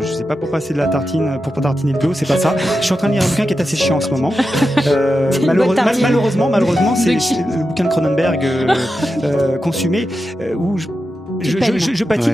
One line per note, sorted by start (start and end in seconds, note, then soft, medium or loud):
0.00 0.76 E2 medium
0.00 0.65 E3 soft
0.00 0.25 F#4 soft
0.00 0.41 A4 medium
0.00 0.40 B4 medium
0.41 0.81 F#4 soft
0.41 0.81 B4 medium
0.81 2.27 F#2 medium
0.81 1.94 E5 medium
1.19 1.79 G#4 medium
1.58 2.17 C#3 soft
1.94 2.53 G#4 soft
1.94 2.31 D#5 medium
2.32 2.90 F#3 soft
2.32 2.50 C#5 medium
2.50 2.68 D#5 medium
2.67 3.28 G#4 soft
2.67 3.05 E5 medium
3.05 3.65 C#3 soft
3.05 3.79 D#5 medium
3.43 4.02 G#4 medium
3.80 5.23 F#2 medium
3.80 4.53 C#5 medium
4.19 4.76 A3 medium
4.53 5.12 C#3 medium
4.53 4.90 B4 medium
4.90 5.49 G#4 medium
4.90 6.01 A4 medium
5.27 5.86 F#3 medium
5.64 6.23 G#4 medium
6.01 6.62 C#3 medium
6.01 6.39 B4 medium
6.39 6.77 G#4 medium
6.39 6.77 C#5 medium
6.76 8.20 F#2 medium
6.76 7.87 F#5 loud
7.14 7.73 F#4 medium
7.50 8.09 E3 soft
7.85 8.45 F#4 soft
7.85 8.04 E5 medium
8.04 8.24 C#5 medium
8.23 9.70 F#2 medium
8.23 9.36 D#5 medium
8.61 9.21 G#3 soft
8.98 9.59 E3 soft
9.34 9.74 F#4 soft
9.34 9.73 C#5 medium
9.74 11.22 F#2 medium
9.74 12.13 B4 medium
10.12 10.73 F#4 soft
10.52 11.12 D#3 soft
10.88 11.49 F#4 soft
11.28 11.88 F#3 soft
11.67 12.13 F#4 soft
12.04 12.13 D#3 soft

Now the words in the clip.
je sais pas pour passer de la tartine, pour pas tartiner le dos, c'est pas ça. Je suis en train de lire un bouquin qui est assez chiant en ce moment. Euh, C'est une malheure- bonne mal- malheureusement, malheureusement, c'est le bouquin de Cronenberg euh, euh, consumé euh, où je je, peines. je, je patine.